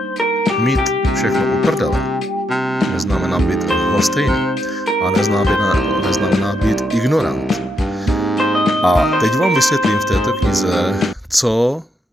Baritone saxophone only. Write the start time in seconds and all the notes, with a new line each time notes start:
0.61 C3
0.75 C3
0.90 C3
1.04 C3
1.34 C3
1.79 C3
1.92 C3
2.50 C3
3.10 C3
3.39 F2
4.27 C3
5.29 F2
5.45 F2
5.58 F2
5.74 C2
6.02 C2
6.46 C2
6.61 C2
7.19 C2
7.79 G2
8.08 G#2
8.96 D#3
9.99 G#2
10.13 G#2
10.29 G#2
10.42 G2
10.71 G2